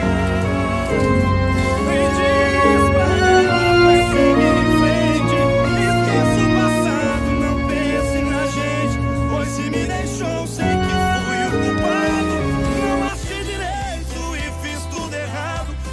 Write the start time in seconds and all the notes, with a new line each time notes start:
0.02 F#1 F#2 G#3 A#3 G#4 A#4 A#5
0.24 A#3 F#4
0.45 G#3 C#4 G#4 C#5 C#6
0.67 A#3 F#4
0.89 F#1 C#3 G#3 C4 G#4 A#4 C5 C6
1.11 A#3 F#4
1.33 G#3 G#4
1.55 A#3 F#4
1.76 F#1 G#3 C#4 G#4 C#5 C#6
1.98 A#3 F#4
2.20 G#3 G#4
2.41 A#3 F#4
2.62 F#1 G#3 C#4 G#4 A#4
2.83 A#3 F#4
3.05 G#3 F#4 G#4 F#5 F#6
3.27 A#3 F#4
3.47 A#1 A#2 A#3 F4 F5 F6
4.13 C#4 C#5 C#6
4.34 A#3 C#4 D#4 A#4 D#5 D#6
5.20 F3 A#3 C#4 F4 C#5 C#6
5.65 F4 F5 F6
6.10 A#3 C#4 D#4 A#4 D#5 D#6
6.99 A#1 A#2 A#3 C#4 F4 C#5 C#6
7.92 A#3 C#4 A#4
8.81 A#3
9.71 G#3 A#3 C#4 A#4
10.60 F#1 F#2 C#3 F#4 G#4 F#5 F#6
10.84 F#3
11.07 G#3
11.28 A#3
11.50 G#3 C#4 D#4 A#4 D#5 D#6
11.73 F#3
11.96 C#3
12.18 F#3
12.40 C#2 C#3 G#3 C#4 C#5 C#6
12.62 A#3
12.84 G#3